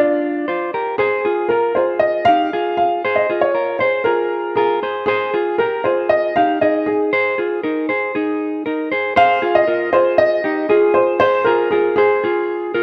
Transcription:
Already playing: clean electric guitar D4 F4, upright piano D5
0.48 clean electric guitar F4 C5
0.74 clean electric guitar G4 A#4
0.98 upright piano G#4, clean electric guitar G#4 C5
1.25 clean electric guitar F4 G#4
1.49 clean electric guitar F4 A#4, upright piano A#4
1.75 clean electric guitar F4 G#4, upright piano C5
1.99 upright piano D#5
2.25 clean electric guitar D#4 G4, upright piano F5
2.53 clean electric guitar F4 G#4
2.77 upright piano F5
3.05 clean electric guitar G#4 C5
3.16 upright piano D#5
3.30 clean electric guitar F4 G#4
3.41 upright piano C#5
3.55 clean electric guitar F4 A#4
3.79 clean electric guitar G#4 C5, upright piano C5
4.04 clean electric guitar F4 G#4, upright piano A#4
4.56 clean electric guitar F4 A#4, upright piano G#4
4.83 clean electric guitar G#4 C5
5.06 upright piano G#4, clean electric guitar G#4 C5
5.34 clean electric guitar F4 G#4
5.58 clean electric guitar G4 A#4, upright piano A#4
5.84 clean electric guitar F4 G#4, upright piano C5
6.09 upright piano D#5
6.36 clean electric guitar D#4 G4, upright piano F5
6.61 clean electric guitar D#4 G#4, upright piano D#5
6.86 upright piano G#4
7.13 clean electric guitar G#4 C5
7.38 clean electric guitar F4 G#4
7.63 clean electric guitar D#4 A#4
7.89 clean electric guitar G#4 C5
8.15 clean electric guitar D#4 G#4
8.66 clean electric guitar D#4 A#4
8.92 clean electric guitar G#4 C5
9.16 clean electric guitar G#4 C5, upright piano F5
9.42 clean electric guitar F4 G#4
9.55 upright piano D#5
9.67 clean electric guitar F4 A#4
9.93 clean electric guitar F4 G#4, upright piano C5
10.18 upright piano D#5
10.44 clean electric guitar D#4 G4
10.69 clean electric guitar F4 G#4, upright piano G#4
10.94 upright piano C5
11.20 clean electric guitar G#4 C5, upright piano C5
11.44 clean electric guitar F4 G#4, upright piano A#4
11.71 clean electric guitar F4 A#4, upright piano G#4
11.96 upright piano G#4, clean electric guitar G#4 C5
12.24 clean electric guitar F4 G#4
12.74 clean electric guitar F4 A#4

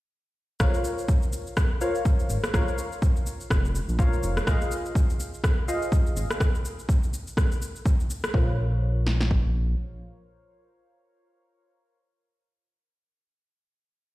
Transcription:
0.60 analog synth bass A#1, synth stab F4 A#4 C5 C#5 F5, kick, cross-stick, shaker
0.74 shaker
0.85 shaker
0.98 shaker
1.08 kick, shaker
1.22 shaker
1.33 shaker
1.47 shaker
1.57 kick, cross-stick, shaker
1.81 synth stab F4 A#4 C5 C#5 F5, shaker
1.95 shaker
2.05 kick, shaker
2.19 shaker
2.30 analog synth bass G#1, shaker
2.44 cross-stick, shaker
2.54 analog synth bass A#1, synth stab F4 A#4 C5 C#5 F5, kick, cross-stick, shaker
2.68 shaker
2.78 shaker
2.92 shaker
3.02 kick, shaker
3.16 shaker
3.26 shaker
3.41 shaker
3.50 analog synth bass F1, kick, cross-stick, shaker
3.65 shaker
3.75 shaker
3.88 analog synth bass A#1, shaker
3.99 synth stab F4 A#4 C5 C#5 F5, kick, shaker
4.13 shaker
4.23 analog synth bass F1, shaker
4.37 cross-stick, shaker
4.47 analog synth bass A#1, synth stab F4 G#4 C5 D#5 F5, kick, cross-stick, shaker
4.61 shaker
4.71 shaker
4.86 shaker
4.95 kick, shaker
5.10 shaker
5.20 shaker
5.34 shaker
5.44 kick, cross-stick, shaker
5.68 synth stab F4 G#4 C5 D#5 F5, shaker
5.82 shaker
5.92 kick, shaker
6.07 shaker
6.16 analog synth bass G#1, shaker
6.31 cross-stick, shaker
6.40 kick, cross-stick, shaker
6.55 shaker
6.65 shaker
6.79 shaker
6.89 kick, shaker
7.03 shaker
7.14 shaker
7.27 shaker
7.37 kick, cross-stick, shaker
7.52 shaker
7.62 shaker
7.76 shaker
7.86 kick, shaker
8.00 shaker
8.10 shaker
8.24 cross-stick, shaker
8.34 analog synth bass A#1, synth stab F4 A#4 C5 C#5 F5, kick
9.07 snare
9.21 snare
9.31 kick

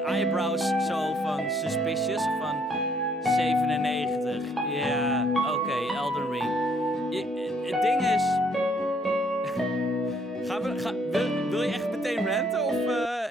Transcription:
0.07 steel-string acoustic guitar E3 G3 C4 E4, clean electric guitar E5
0.59 steel-string acoustic guitar E3 G3 C4 E4, clean electric guitar G5
0.86 steel-string acoustic guitar G3 C4 E4
1.12 steel-string acoustic guitar E3 G3 C4 E4
1.39 steel-string acoustic guitar G3 C4 E4, clean electric guitar E5
1.65 steel-string acoustic guitar A2 E3 A3 C4 E4, clean electric guitar E5
2.17 steel-string acoustic guitar E3 A3 C4 E4, clean electric guitar A5
2.44 steel-string acoustic guitar A3 C4 E4
2.70 steel-string acoustic guitar E3 A3 C4 E4, clean electric guitar G#5
3.24 steel-string acoustic guitar B2 D#3 G#3 B3 F#4, clean electric guitar F#5
3.77 steel-string acoustic guitar D#3 G#3 B3 F#4
4.03 steel-string acoustic guitar G#3 B3 F#4
4.29 steel-string acoustic guitar D#3 G#3 B3 F#4
4.57 clean electric guitar G#5
4.81 steel-string acoustic guitar E2 B2 E3 G#3 B3 E4, clean electric guitar G#5
5.35 steel-string acoustic guitar E3 G#3 B3 E4, clean electric guitar C#6
5.61 steel-string acoustic guitar E3 G#3 B3 E4
5.88 steel-string acoustic guitar E3 G#3 B3 E4, clean electric guitar B5
6.15 steel-string acoustic guitar E3 G#3 B3 E4
6.41 steel-string acoustic guitar D#3 B3 D#4 F#4, clean electric guitar A5
6.94 steel-string acoustic guitar D#3 B3 D#4 F#4
7.20 steel-string acoustic guitar B3 D#4 F#4
7.46 steel-string acoustic guitar D#3 B3 D#4 F#4
7.73 clean electric guitar F#5
7.99 steel-string acoustic guitar F#2 C#3 F#3 A3 C#4 F#4, clean electric guitar F#5
8.51 steel-string acoustic guitar F#3 A3 C#4 F#4, clean electric guitar C#5
8.77 steel-string acoustic guitar F#3 A3 C#4 F#4
9.04 steel-string acoustic guitar F#3 A3 C#4 F#4, clean electric guitar C#5
9.55 steel-string acoustic guitar B2 F#3 B3 D#4 F#4
9.59 clean electric guitar D#5
10.08 steel-string acoustic guitar F#3 B3 D#4 F#4
10.35 steel-string acoustic guitar B3 D#4 F#4
10.61 steel-string acoustic guitar F#3 B3 D#4 F#4
10.88 steel-string acoustic guitar B3 D#4 F#4
11.14 steel-string acoustic guitar D3 F#3 A3 D4 E4, clean electric guitar D5
11.66 steel-string acoustic guitar F#3 A3 D4 E4
11.92 steel-string acoustic guitar A3 D4 E4
12.18 steel-string acoustic guitar F#3 A3 D4 E4, clean electric guitar E5
12.69 steel-string acoustic guitar B3 D#4 F#4 C#5, clean electric guitar D#5

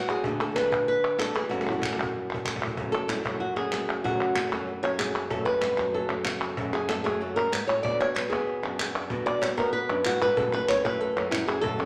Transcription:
Already playing: nylon-string guitar A2 F#4
0.09 nylon-string guitar G3 C#4 E4 G#4, clap
0.24 nylon-string guitar D3 A3 D4 F#4, cajon bass
0.40 nylon-string guitar A4, clap
0.47 nylon-string guitar D3 A3 D4 F#4
0.51 nylon-string guitar D3 A3 D4 F#4
0.56 nylon-string guitar D3 A3 D4 F#4 B4, cajon slap, clap
0.71 nylon-string guitar A3 D4 F#4, cajon bass, clap
0.88 nylon-string guitar B4, muted nylon-string guitar stroke
1.04 clap
1.19 nylon-string guitar D3 A3 D4 F#4 A4, cajon slap, clap
1.35 nylon-string guitar E3 A3 D4 F#4 G#4, clap
1.49 nylon-string guitar F#2 C#3 E3 A3 C#4 F#4, cajon slap
1.61 cajon slap
1.67 nylon-string guitar A3 E4, clap
1.72 nylon-string guitar C#3 E3 A3 C#4 F#4, cajon slap
1.78 nylon-string guitar C#3 E3 A3 C#4 F#4, cajon bass
1.83 nylon-string guitar F#2 C#3 E3 A3 C#4 F#4, clap
1.93 cajon slap
1.98 nylon-string guitar E3 A3 C#4 F#4, clap
2.03 cajon bass
2.13 muted nylon-string guitar stroke
2.30 cajon bass, clap
2.45 nylon-string guitar E3 A3 C#4 F#4, cajon bass, clap
2.56 cajon bass
2.61 nylon-string guitar E3 A3 C#4 F#4, clap
2.67 cajon bass
2.77 nylon-string guitar F#2 C#3 F#3 A3 C#4 F#4, cajon bass
2.92 nylon-string guitar A4, clap
3.08 nylon-string guitar C#3 F#3 A3 C#4 E4 F#4, cajon slap, clap
3.16 nylon-string guitar C#3 F#3 A3 C#4 F#4
3.20 nylon-string guitar C#3 F#3 A3 C#4 F#4
3.24 nylon-string guitar F#2 C#3 F#3 A3 C#4 F#4, cajon bass, clap
3.40 nylon-string guitar F#4, muted nylon-string guitar stroke
3.56 nylon-string guitar C#3 F#3 A3 C#4 F#4 G#4, clap
3.72 nylon-string guitar F#3 A3 C#4 F#4, cajon slap, clap
3.89 clap
4.04 nylon-string guitar F#2 C#3 F#3 A3 C#4 F#4, cajon bass
4.21 cajon slap, clap
4.36 nylon-string guitar C#3 F#3 A3 C#4 F#4, cajon slap, clap
4.43 nylon-string guitar C#3 F#3 A3 C#4 F#4
4.47 nylon-string guitar C#3 F#3 A3 C#4 F#4
4.52 nylon-string guitar F#2 C#3 F#3 A3 C#4 F#4, cajon bass, cajon slap, clap
4.68 muted nylon-string guitar stroke
4.83 nylon-string guitar F#2 F#3 A3 C#4 F#4 C#5, clap
4.98 nylon-string guitar F#3 A3 C#4 F#4 G#4, cajon slap, clap
5.15 clap
5.30 nylon-string guitar F#2 C#3 F#3 A3 C#4 F#4 A4, cajon bass
5.45 nylon-string guitar F#3 F#4 B4, cajon slap, clap
5.61 muted nylon-string guitar stroke, cajon slap, clap
5.77 nylon-string guitar F#3 A3 C#4 F#4, cajon bass, cajon slap, clap
5.93 nylon-string guitar F#2 C#3 F#3 A3 C#4 F#4 A4
6.08 nylon-string guitar C#3 F#3 A3 C#4 F#4, clap
6.25 muted nylon-string guitar stroke, cajon slap, clap
6.41 nylon-string guitar F#3 A3 C#4 F#4, clap
6.57 nylon-string guitar F#2 C#3 F#3 A3 C#4 F#4, cajon bass
6.73 nylon-string guitar F#3 A3 C#4 F#4 G#4, cajon slap, clap
6.89 nylon-string guitar A4, muted nylon-string guitar stroke, cajon slap, clap
7.04 nylon-string guitar F#3 A3 C#4 F#4 G#4, cajon bass, cajon slap, clap
7.20 nylon-string guitar F#2 C#3 F#3 A3 C#4 F#4 A4
7.36 nylon-string guitar F#2 F#3 A3 C#4 F#4 A#4
7.52 nylon-string guitar G#2 B4, muted nylon-string guitar stroke, cajon slap, clap
7.67 nylon-string guitar A2 F#3 A3 C#4 F#4 C#5
7.83 nylon-string guitar B2 D3 B3 D4 F#4 D5, cajon bass
8.00 nylon-string guitar C#5, cajon slap
8.14 nylon-string guitar D3 B3 D4 F#4 B4, cajon slap, clap
8.30 nylon-string guitar B3 D4 F#4 G#4, cajon bass, cajon slap, clap
8.47 muted nylon-string guitar stroke
8.63 nylon-string guitar F#2 B3 D4 F#4, clap
8.79 nylon-string guitar B3 D4 F#4, cajon slap, clap
8.95 clap
9.10 nylon-string guitar B2 D3 B3 D4 F#4, cajon bass
9.26 nylon-string guitar D5, cajon slap, clap
9.41 nylon-string guitar D3 B3 D4 F#4 C#5, cajon slap, clap
9.57 nylon-string guitar B3 D4 F#4 A#4, cajon bass, cajon slap
9.73 nylon-string guitar B4, muted nylon-string guitar stroke
9.89 nylon-string guitar F#2 B3 D4 F#4, clap
10.05 nylon-string guitar A2 B3 D4 F#4, cajon slap, clap
10.21 nylon-string guitar G#2 B4, cajon slap, clap
10.36 nylon-string guitar F#2 C#3 E3 A3 C#4 F#4 A4, cajon bass
10.53 nylon-string guitar E3 A3 C#4 F#4 B4, cajon slap
10.68 nylon-string guitar E3 A3 C#4 F#4 C#5, cajon slap, clap
10.85 nylon-string guitar E3 A3 C#4 F#4 B4, cajon bass, clap
11.00 nylon-string guitar A4, muted nylon-string guitar stroke
11.16 nylon-string guitar F#2 E3 A3 C#4 F#4, clap
11.31 nylon-string guitar E4, cajon slap, clap
11.47 nylon-string guitar E3 A3 C#4 F#4 G#4, clap
11.61 nylon-string guitar F#2 C#3 E3 A3 C#4 F#4 A4, cajon bass
11.78 nylon-string guitar E3 A3 C#4 F#4, cajon slap, clap

